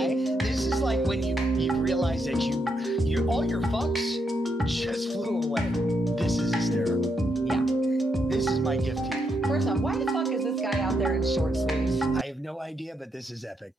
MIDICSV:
0, 0, Header, 1, 5, 480
1, 0, Start_track
1, 0, Key_signature, -3, "minor"
1, 0, Tempo, 645161
1, 1500, Time_signature, 4, 2, 24, 8
1, 9087, End_track
2, 0, Start_track
2, 0, Title_t, "Marimba"
2, 0, Program_c, 0, 12
2, 58, Note_on_c, 0, 60, 82
2, 178, Note_off_c, 0, 60, 0
2, 192, Note_on_c, 0, 75, 81
2, 289, Note_off_c, 0, 75, 0
2, 300, Note_on_c, 0, 60, 103
2, 419, Note_off_c, 0, 60, 0
2, 435, Note_on_c, 0, 67, 95
2, 536, Note_off_c, 0, 67, 0
2, 543, Note_on_c, 0, 60, 83
2, 616, Note_off_c, 0, 60, 0
2, 674, Note_on_c, 0, 72, 101
2, 734, Note_off_c, 0, 72, 0
2, 782, Note_on_c, 0, 60, 75
2, 899, Note_off_c, 0, 60, 0
2, 913, Note_on_c, 0, 75, 80
2, 974, Note_off_c, 0, 75, 0
2, 1020, Note_on_c, 0, 60, 96
2, 1095, Note_off_c, 0, 60, 0
2, 1153, Note_on_c, 0, 67, 74
2, 1255, Note_off_c, 0, 67, 0
2, 1261, Note_on_c, 0, 60, 96
2, 1379, Note_off_c, 0, 60, 0
2, 1393, Note_on_c, 0, 72, 103
2, 1495, Note_off_c, 0, 72, 0
2, 1504, Note_on_c, 0, 58, 76
2, 1620, Note_off_c, 0, 58, 0
2, 1633, Note_on_c, 0, 70, 65
2, 1730, Note_off_c, 0, 70, 0
2, 1738, Note_on_c, 0, 58, 112
2, 1857, Note_off_c, 0, 58, 0
2, 1871, Note_on_c, 0, 65, 89
2, 1974, Note_off_c, 0, 65, 0
2, 1980, Note_on_c, 0, 58, 78
2, 2055, Note_off_c, 0, 58, 0
2, 2114, Note_on_c, 0, 67, 102
2, 2174, Note_off_c, 0, 67, 0
2, 2225, Note_on_c, 0, 58, 73
2, 2341, Note_off_c, 0, 58, 0
2, 2356, Note_on_c, 0, 70, 75
2, 2415, Note_off_c, 0, 70, 0
2, 2463, Note_on_c, 0, 58, 100
2, 2536, Note_off_c, 0, 58, 0
2, 2592, Note_on_c, 0, 65, 81
2, 2694, Note_off_c, 0, 65, 0
2, 2702, Note_on_c, 0, 58, 104
2, 2819, Note_off_c, 0, 58, 0
2, 2832, Note_on_c, 0, 67, 107
2, 2935, Note_off_c, 0, 67, 0
2, 2941, Note_on_c, 0, 58, 80
2, 3059, Note_off_c, 0, 58, 0
2, 3073, Note_on_c, 0, 70, 73
2, 3169, Note_off_c, 0, 70, 0
2, 3180, Note_on_c, 0, 58, 99
2, 3299, Note_off_c, 0, 58, 0
2, 3312, Note_on_c, 0, 65, 106
2, 3414, Note_off_c, 0, 65, 0
2, 3423, Note_on_c, 0, 58, 78
2, 3496, Note_off_c, 0, 58, 0
2, 3552, Note_on_c, 0, 70, 89
2, 3613, Note_off_c, 0, 70, 0
2, 3662, Note_on_c, 0, 58, 77
2, 3780, Note_off_c, 0, 58, 0
2, 3792, Note_on_c, 0, 74, 70
2, 3853, Note_off_c, 0, 74, 0
2, 3901, Note_on_c, 0, 58, 107
2, 3975, Note_off_c, 0, 58, 0
2, 4032, Note_on_c, 0, 65, 76
2, 4134, Note_off_c, 0, 65, 0
2, 4140, Note_on_c, 0, 58, 103
2, 4259, Note_off_c, 0, 58, 0
2, 4271, Note_on_c, 0, 70, 102
2, 4374, Note_off_c, 0, 70, 0
2, 4380, Note_on_c, 0, 58, 86
2, 4498, Note_off_c, 0, 58, 0
2, 4512, Note_on_c, 0, 74, 79
2, 4609, Note_off_c, 0, 74, 0
2, 4621, Note_on_c, 0, 58, 98
2, 4739, Note_off_c, 0, 58, 0
2, 4753, Note_on_c, 0, 65, 109
2, 4855, Note_off_c, 0, 65, 0
2, 4860, Note_on_c, 0, 58, 84
2, 4935, Note_off_c, 0, 58, 0
2, 4992, Note_on_c, 0, 70, 103
2, 5054, Note_off_c, 0, 70, 0
2, 5103, Note_on_c, 0, 58, 78
2, 5220, Note_off_c, 0, 58, 0
2, 5235, Note_on_c, 0, 74, 82
2, 5295, Note_off_c, 0, 74, 0
2, 5343, Note_on_c, 0, 60, 96
2, 5416, Note_off_c, 0, 60, 0
2, 5473, Note_on_c, 0, 67, 70
2, 5575, Note_off_c, 0, 67, 0
2, 5583, Note_on_c, 0, 60, 103
2, 5700, Note_off_c, 0, 60, 0
2, 5715, Note_on_c, 0, 72, 92
2, 5816, Note_off_c, 0, 72, 0
2, 5821, Note_on_c, 0, 60, 81
2, 5939, Note_off_c, 0, 60, 0
2, 5954, Note_on_c, 0, 74, 72
2, 6050, Note_off_c, 0, 74, 0
2, 6058, Note_on_c, 0, 60, 99
2, 6178, Note_off_c, 0, 60, 0
2, 6191, Note_on_c, 0, 67, 100
2, 6294, Note_off_c, 0, 67, 0
2, 6299, Note_on_c, 0, 60, 86
2, 6374, Note_off_c, 0, 60, 0
2, 6428, Note_on_c, 0, 72, 101
2, 6491, Note_off_c, 0, 72, 0
2, 6538, Note_on_c, 0, 60, 76
2, 6657, Note_off_c, 0, 60, 0
2, 6669, Note_on_c, 0, 79, 111
2, 6773, Note_off_c, 0, 79, 0
2, 6775, Note_on_c, 0, 62, 81
2, 6853, Note_off_c, 0, 62, 0
2, 6909, Note_on_c, 0, 67, 98
2, 7007, Note_off_c, 0, 67, 0
2, 7015, Note_on_c, 0, 60, 100
2, 7142, Note_off_c, 0, 60, 0
2, 7148, Note_on_c, 0, 62, 81
2, 7252, Note_off_c, 0, 62, 0
2, 7255, Note_on_c, 0, 60, 92
2, 7333, Note_off_c, 0, 60, 0
2, 7389, Note_on_c, 0, 67, 71
2, 7493, Note_off_c, 0, 67, 0
2, 7499, Note_on_c, 0, 60, 100
2, 7618, Note_off_c, 0, 60, 0
2, 7629, Note_on_c, 0, 72, 93
2, 7733, Note_off_c, 0, 72, 0
2, 7736, Note_on_c, 0, 60, 77
2, 7857, Note_off_c, 0, 60, 0
2, 7870, Note_on_c, 0, 75, 77
2, 7968, Note_off_c, 0, 75, 0
2, 7978, Note_on_c, 0, 60, 106
2, 8098, Note_off_c, 0, 60, 0
2, 8112, Note_on_c, 0, 67, 102
2, 8214, Note_off_c, 0, 67, 0
2, 8218, Note_on_c, 0, 60, 81
2, 8294, Note_off_c, 0, 60, 0
2, 8348, Note_on_c, 0, 72, 97
2, 8411, Note_off_c, 0, 72, 0
2, 8459, Note_on_c, 0, 60, 73
2, 8578, Note_off_c, 0, 60, 0
2, 8590, Note_on_c, 0, 75, 85
2, 8653, Note_off_c, 0, 75, 0
2, 8693, Note_on_c, 0, 60, 101
2, 8772, Note_off_c, 0, 60, 0
2, 8828, Note_on_c, 0, 67, 74
2, 8932, Note_off_c, 0, 67, 0
2, 8938, Note_on_c, 0, 60, 108
2, 9057, Note_off_c, 0, 60, 0
2, 9087, End_track
3, 0, Start_track
3, 0, Title_t, "Analog synth bass"
3, 0, Program_c, 1, 38
3, 300, Note_on_c, 1, 36, 85
3, 711, Note_off_c, 1, 36, 0
3, 780, Note_on_c, 1, 36, 100
3, 1149, Note_on_c, 1, 34, 93
3, 1161, Note_off_c, 1, 36, 0
3, 1216, Note_off_c, 1, 34, 0
3, 1259, Note_on_c, 1, 31, 84
3, 1414, Note_off_c, 1, 31, 0
3, 1497, Note_on_c, 1, 39, 94
3, 1578, Note_off_c, 1, 39, 0
3, 2217, Note_on_c, 1, 39, 88
3, 2458, Note_on_c, 1, 34, 85
3, 2469, Note_off_c, 1, 39, 0
3, 2747, Note_off_c, 1, 34, 0
3, 2830, Note_on_c, 1, 39, 90
3, 2896, Note_off_c, 1, 39, 0
3, 3420, Note_on_c, 1, 34, 94
3, 3499, Note_off_c, 1, 34, 0
3, 4140, Note_on_c, 1, 34, 88
3, 4551, Note_off_c, 1, 34, 0
3, 4621, Note_on_c, 1, 34, 104
3, 4991, Note_on_c, 1, 32, 98
3, 5002, Note_off_c, 1, 34, 0
3, 5057, Note_off_c, 1, 32, 0
3, 5102, Note_on_c, 1, 41, 89
3, 5255, Note_off_c, 1, 41, 0
3, 5340, Note_on_c, 1, 31, 90
3, 5419, Note_off_c, 1, 31, 0
3, 6058, Note_on_c, 1, 31, 83
3, 6298, Note_on_c, 1, 26, 94
3, 6309, Note_off_c, 1, 31, 0
3, 6587, Note_off_c, 1, 26, 0
3, 6671, Note_on_c, 1, 31, 99
3, 6737, Note_off_c, 1, 31, 0
3, 7020, Note_on_c, 1, 43, 82
3, 7174, Note_off_c, 1, 43, 0
3, 7258, Note_on_c, 1, 36, 96
3, 7339, Note_off_c, 1, 36, 0
3, 7978, Note_on_c, 1, 36, 85
3, 8390, Note_off_c, 1, 36, 0
3, 8459, Note_on_c, 1, 36, 102
3, 8831, Note_on_c, 1, 34, 96
3, 8842, Note_off_c, 1, 36, 0
3, 8896, Note_off_c, 1, 34, 0
3, 8939, Note_on_c, 1, 31, 82
3, 9087, Note_off_c, 1, 31, 0
3, 9087, End_track
4, 0, Start_track
4, 0, Title_t, "Frame drum"
4, 427, Note_on_c, 9, 64, 81
4, 501, Note_off_c, 9, 64, 0
4, 782, Note_on_c, 9, 64, 78
4, 857, Note_off_c, 9, 64, 0
4, 1734, Note_on_c, 9, 64, 93
4, 1808, Note_off_c, 9, 64, 0
4, 2356, Note_on_c, 9, 64, 94
4, 2431, Note_off_c, 9, 64, 0
4, 4267, Note_on_c, 9, 64, 84
4, 4341, Note_off_c, 9, 64, 0
4, 4617, Note_on_c, 9, 64, 89
4, 4692, Note_off_c, 9, 64, 0
4, 5578, Note_on_c, 9, 64, 88
4, 5652, Note_off_c, 9, 64, 0
4, 6193, Note_on_c, 9, 64, 82
4, 6267, Note_off_c, 9, 64, 0
4, 8111, Note_on_c, 9, 64, 85
4, 8185, Note_off_c, 9, 64, 0
4, 8461, Note_on_c, 9, 64, 75
4, 8535, Note_off_c, 9, 64, 0
4, 9087, End_track
5, 0, Start_track
5, 0, Title_t, "Drums"
5, 67, Note_on_c, 9, 82, 40
5, 141, Note_off_c, 9, 82, 0
5, 194, Note_on_c, 9, 46, 45
5, 201, Note_on_c, 9, 82, 21
5, 269, Note_off_c, 9, 46, 0
5, 275, Note_off_c, 9, 82, 0
5, 299, Note_on_c, 9, 26, 76
5, 299, Note_on_c, 9, 36, 105
5, 305, Note_on_c, 9, 82, 73
5, 373, Note_off_c, 9, 36, 0
5, 374, Note_off_c, 9, 26, 0
5, 380, Note_off_c, 9, 82, 0
5, 430, Note_on_c, 9, 46, 54
5, 437, Note_on_c, 9, 82, 33
5, 505, Note_off_c, 9, 46, 0
5, 511, Note_off_c, 9, 82, 0
5, 537, Note_on_c, 9, 77, 72
5, 543, Note_on_c, 9, 82, 43
5, 612, Note_off_c, 9, 77, 0
5, 618, Note_off_c, 9, 82, 0
5, 671, Note_on_c, 9, 46, 30
5, 678, Note_on_c, 9, 82, 22
5, 746, Note_off_c, 9, 46, 0
5, 752, Note_off_c, 9, 82, 0
5, 779, Note_on_c, 9, 36, 111
5, 783, Note_on_c, 9, 82, 72
5, 854, Note_off_c, 9, 36, 0
5, 857, Note_off_c, 9, 82, 0
5, 911, Note_on_c, 9, 46, 59
5, 917, Note_on_c, 9, 82, 35
5, 985, Note_off_c, 9, 46, 0
5, 991, Note_off_c, 9, 82, 0
5, 1020, Note_on_c, 9, 26, 85
5, 1026, Note_on_c, 9, 82, 46
5, 1094, Note_off_c, 9, 26, 0
5, 1100, Note_off_c, 9, 82, 0
5, 1153, Note_on_c, 9, 46, 30
5, 1159, Note_on_c, 9, 82, 21
5, 1227, Note_off_c, 9, 46, 0
5, 1233, Note_off_c, 9, 82, 0
5, 1260, Note_on_c, 9, 77, 74
5, 1266, Note_on_c, 9, 82, 74
5, 1334, Note_off_c, 9, 77, 0
5, 1340, Note_off_c, 9, 82, 0
5, 1392, Note_on_c, 9, 46, 59
5, 1398, Note_on_c, 9, 82, 34
5, 1467, Note_off_c, 9, 46, 0
5, 1473, Note_off_c, 9, 82, 0
5, 1498, Note_on_c, 9, 36, 125
5, 1506, Note_on_c, 9, 82, 46
5, 1573, Note_off_c, 9, 36, 0
5, 1580, Note_off_c, 9, 82, 0
5, 1631, Note_on_c, 9, 46, 41
5, 1637, Note_on_c, 9, 82, 23
5, 1706, Note_off_c, 9, 46, 0
5, 1712, Note_off_c, 9, 82, 0
5, 1748, Note_on_c, 9, 82, 76
5, 1822, Note_off_c, 9, 82, 0
5, 1875, Note_on_c, 9, 46, 56
5, 1881, Note_on_c, 9, 82, 35
5, 1949, Note_off_c, 9, 46, 0
5, 1955, Note_off_c, 9, 82, 0
5, 1984, Note_on_c, 9, 77, 73
5, 1990, Note_on_c, 9, 82, 44
5, 2058, Note_off_c, 9, 77, 0
5, 2064, Note_off_c, 9, 82, 0
5, 2117, Note_on_c, 9, 46, 45
5, 2123, Note_on_c, 9, 82, 24
5, 2192, Note_off_c, 9, 46, 0
5, 2198, Note_off_c, 9, 82, 0
5, 2218, Note_on_c, 9, 36, 108
5, 2228, Note_on_c, 9, 82, 84
5, 2292, Note_off_c, 9, 36, 0
5, 2303, Note_off_c, 9, 82, 0
5, 2354, Note_on_c, 9, 46, 54
5, 2361, Note_on_c, 9, 82, 35
5, 2429, Note_off_c, 9, 46, 0
5, 2435, Note_off_c, 9, 82, 0
5, 2468, Note_on_c, 9, 82, 41
5, 2542, Note_off_c, 9, 82, 0
5, 2594, Note_on_c, 9, 46, 29
5, 2600, Note_on_c, 9, 82, 23
5, 2669, Note_off_c, 9, 46, 0
5, 2675, Note_off_c, 9, 82, 0
5, 2699, Note_on_c, 9, 36, 105
5, 2704, Note_on_c, 9, 77, 69
5, 2710, Note_on_c, 9, 82, 78
5, 2773, Note_off_c, 9, 36, 0
5, 2778, Note_off_c, 9, 77, 0
5, 2784, Note_off_c, 9, 82, 0
5, 2832, Note_on_c, 9, 46, 59
5, 2838, Note_on_c, 9, 82, 35
5, 2906, Note_off_c, 9, 46, 0
5, 2913, Note_off_c, 9, 82, 0
5, 2941, Note_on_c, 9, 26, 84
5, 2947, Note_on_c, 9, 82, 50
5, 3015, Note_off_c, 9, 26, 0
5, 3021, Note_off_c, 9, 82, 0
5, 3074, Note_on_c, 9, 46, 33
5, 3080, Note_on_c, 9, 82, 24
5, 3149, Note_off_c, 9, 46, 0
5, 3155, Note_off_c, 9, 82, 0
5, 3189, Note_on_c, 9, 82, 80
5, 3264, Note_off_c, 9, 82, 0
5, 3316, Note_on_c, 9, 46, 55
5, 3322, Note_on_c, 9, 82, 34
5, 3390, Note_off_c, 9, 46, 0
5, 3396, Note_off_c, 9, 82, 0
5, 3420, Note_on_c, 9, 36, 120
5, 3423, Note_on_c, 9, 77, 76
5, 3429, Note_on_c, 9, 82, 46
5, 3494, Note_off_c, 9, 36, 0
5, 3498, Note_off_c, 9, 77, 0
5, 3504, Note_off_c, 9, 82, 0
5, 3554, Note_on_c, 9, 46, 39
5, 3560, Note_on_c, 9, 82, 23
5, 3628, Note_off_c, 9, 46, 0
5, 3634, Note_off_c, 9, 82, 0
5, 3669, Note_on_c, 9, 82, 83
5, 3744, Note_off_c, 9, 82, 0
5, 3796, Note_on_c, 9, 46, 57
5, 3802, Note_on_c, 9, 82, 35
5, 3870, Note_off_c, 9, 46, 0
5, 3876, Note_off_c, 9, 82, 0
5, 3907, Note_on_c, 9, 82, 43
5, 3981, Note_off_c, 9, 82, 0
5, 4034, Note_on_c, 9, 46, 43
5, 4040, Note_on_c, 9, 82, 23
5, 4108, Note_off_c, 9, 46, 0
5, 4114, Note_off_c, 9, 82, 0
5, 4140, Note_on_c, 9, 36, 112
5, 4143, Note_on_c, 9, 26, 77
5, 4143, Note_on_c, 9, 77, 73
5, 4149, Note_on_c, 9, 82, 82
5, 4215, Note_off_c, 9, 36, 0
5, 4217, Note_off_c, 9, 26, 0
5, 4217, Note_off_c, 9, 77, 0
5, 4223, Note_off_c, 9, 82, 0
5, 4273, Note_on_c, 9, 46, 56
5, 4279, Note_on_c, 9, 82, 34
5, 4347, Note_off_c, 9, 46, 0
5, 4353, Note_off_c, 9, 82, 0
5, 4387, Note_on_c, 9, 82, 42
5, 4461, Note_off_c, 9, 82, 0
5, 4513, Note_on_c, 9, 46, 30
5, 4519, Note_on_c, 9, 82, 23
5, 4588, Note_off_c, 9, 46, 0
5, 4594, Note_off_c, 9, 82, 0
5, 4621, Note_on_c, 9, 36, 106
5, 4624, Note_on_c, 9, 82, 73
5, 4695, Note_off_c, 9, 36, 0
5, 4699, Note_off_c, 9, 82, 0
5, 4753, Note_on_c, 9, 46, 54
5, 4759, Note_on_c, 9, 82, 36
5, 4828, Note_off_c, 9, 46, 0
5, 4834, Note_off_c, 9, 82, 0
5, 4861, Note_on_c, 9, 26, 77
5, 4861, Note_on_c, 9, 77, 77
5, 4867, Note_on_c, 9, 82, 49
5, 4935, Note_off_c, 9, 26, 0
5, 4935, Note_off_c, 9, 77, 0
5, 4941, Note_off_c, 9, 82, 0
5, 4994, Note_on_c, 9, 46, 30
5, 5000, Note_on_c, 9, 82, 24
5, 5068, Note_off_c, 9, 46, 0
5, 5074, Note_off_c, 9, 82, 0
5, 5105, Note_on_c, 9, 82, 80
5, 5179, Note_off_c, 9, 82, 0
5, 5233, Note_on_c, 9, 46, 55
5, 5239, Note_on_c, 9, 82, 37
5, 5307, Note_off_c, 9, 46, 0
5, 5314, Note_off_c, 9, 82, 0
5, 5340, Note_on_c, 9, 36, 122
5, 5347, Note_on_c, 9, 82, 46
5, 5414, Note_off_c, 9, 36, 0
5, 5422, Note_off_c, 9, 82, 0
5, 5474, Note_on_c, 9, 46, 41
5, 5480, Note_on_c, 9, 82, 22
5, 5548, Note_off_c, 9, 46, 0
5, 5554, Note_off_c, 9, 82, 0
5, 5579, Note_on_c, 9, 77, 74
5, 5585, Note_on_c, 9, 82, 84
5, 5654, Note_off_c, 9, 77, 0
5, 5660, Note_off_c, 9, 82, 0
5, 5712, Note_on_c, 9, 46, 55
5, 5718, Note_on_c, 9, 82, 35
5, 5787, Note_off_c, 9, 46, 0
5, 5793, Note_off_c, 9, 82, 0
5, 5828, Note_on_c, 9, 82, 46
5, 5902, Note_off_c, 9, 82, 0
5, 5952, Note_on_c, 9, 46, 43
5, 5958, Note_on_c, 9, 82, 23
5, 6026, Note_off_c, 9, 46, 0
5, 6033, Note_off_c, 9, 82, 0
5, 6059, Note_on_c, 9, 36, 109
5, 6067, Note_on_c, 9, 82, 80
5, 6133, Note_off_c, 9, 36, 0
5, 6142, Note_off_c, 9, 82, 0
5, 6194, Note_on_c, 9, 46, 53
5, 6200, Note_on_c, 9, 82, 31
5, 6268, Note_off_c, 9, 46, 0
5, 6274, Note_off_c, 9, 82, 0
5, 6304, Note_on_c, 9, 77, 67
5, 6310, Note_on_c, 9, 82, 45
5, 6378, Note_off_c, 9, 77, 0
5, 6384, Note_off_c, 9, 82, 0
5, 6437, Note_on_c, 9, 46, 28
5, 6443, Note_on_c, 9, 82, 22
5, 6511, Note_off_c, 9, 46, 0
5, 6517, Note_off_c, 9, 82, 0
5, 6538, Note_on_c, 9, 36, 113
5, 6549, Note_on_c, 9, 82, 76
5, 6613, Note_off_c, 9, 36, 0
5, 6623, Note_off_c, 9, 82, 0
5, 6675, Note_on_c, 9, 46, 55
5, 6681, Note_on_c, 9, 82, 35
5, 6749, Note_off_c, 9, 46, 0
5, 6756, Note_off_c, 9, 82, 0
5, 6782, Note_on_c, 9, 26, 76
5, 6788, Note_on_c, 9, 82, 47
5, 6856, Note_off_c, 9, 26, 0
5, 6862, Note_off_c, 9, 82, 0
5, 6910, Note_on_c, 9, 36, 64
5, 6913, Note_on_c, 9, 46, 29
5, 6919, Note_on_c, 9, 82, 23
5, 6984, Note_off_c, 9, 36, 0
5, 6988, Note_off_c, 9, 46, 0
5, 6994, Note_off_c, 9, 82, 0
5, 7019, Note_on_c, 9, 77, 72
5, 7025, Note_on_c, 9, 82, 83
5, 7094, Note_off_c, 9, 77, 0
5, 7100, Note_off_c, 9, 82, 0
5, 7152, Note_on_c, 9, 46, 52
5, 7158, Note_on_c, 9, 82, 35
5, 7226, Note_off_c, 9, 46, 0
5, 7233, Note_off_c, 9, 82, 0
5, 7258, Note_on_c, 9, 36, 120
5, 7265, Note_on_c, 9, 82, 43
5, 7333, Note_off_c, 9, 36, 0
5, 7340, Note_off_c, 9, 82, 0
5, 7390, Note_on_c, 9, 46, 41
5, 7396, Note_on_c, 9, 82, 20
5, 7465, Note_off_c, 9, 46, 0
5, 7471, Note_off_c, 9, 82, 0
5, 7496, Note_on_c, 9, 77, 81
5, 7502, Note_on_c, 9, 82, 77
5, 7570, Note_off_c, 9, 77, 0
5, 7577, Note_off_c, 9, 82, 0
5, 7630, Note_on_c, 9, 46, 55
5, 7636, Note_on_c, 9, 82, 34
5, 7704, Note_off_c, 9, 46, 0
5, 7710, Note_off_c, 9, 82, 0
5, 7743, Note_on_c, 9, 82, 42
5, 7818, Note_off_c, 9, 82, 0
5, 7871, Note_on_c, 9, 46, 42
5, 7877, Note_on_c, 9, 82, 22
5, 7946, Note_off_c, 9, 46, 0
5, 7952, Note_off_c, 9, 82, 0
5, 7978, Note_on_c, 9, 26, 68
5, 7979, Note_on_c, 9, 36, 105
5, 7984, Note_on_c, 9, 82, 77
5, 8052, Note_off_c, 9, 26, 0
5, 8053, Note_off_c, 9, 36, 0
5, 8058, Note_off_c, 9, 82, 0
5, 8110, Note_on_c, 9, 46, 53
5, 8116, Note_on_c, 9, 82, 31
5, 8184, Note_off_c, 9, 46, 0
5, 8191, Note_off_c, 9, 82, 0
5, 8222, Note_on_c, 9, 77, 72
5, 8228, Note_on_c, 9, 82, 44
5, 8296, Note_off_c, 9, 77, 0
5, 8302, Note_off_c, 9, 82, 0
5, 8351, Note_on_c, 9, 46, 29
5, 8357, Note_on_c, 9, 82, 22
5, 8426, Note_off_c, 9, 46, 0
5, 8432, Note_off_c, 9, 82, 0
5, 8459, Note_on_c, 9, 36, 102
5, 8466, Note_on_c, 9, 82, 72
5, 8534, Note_off_c, 9, 36, 0
5, 8541, Note_off_c, 9, 82, 0
5, 8591, Note_on_c, 9, 46, 56
5, 8597, Note_on_c, 9, 82, 36
5, 8665, Note_off_c, 9, 46, 0
5, 8671, Note_off_c, 9, 82, 0
5, 8698, Note_on_c, 9, 26, 78
5, 8704, Note_on_c, 9, 82, 44
5, 8772, Note_off_c, 9, 26, 0
5, 8778, Note_off_c, 9, 82, 0
5, 8831, Note_on_c, 9, 46, 31
5, 8837, Note_on_c, 9, 82, 22
5, 8905, Note_off_c, 9, 46, 0
5, 8911, Note_off_c, 9, 82, 0
5, 8938, Note_on_c, 9, 77, 73
5, 8944, Note_on_c, 9, 82, 78
5, 9013, Note_off_c, 9, 77, 0
5, 9019, Note_off_c, 9, 82, 0
5, 9087, End_track
0, 0, End_of_file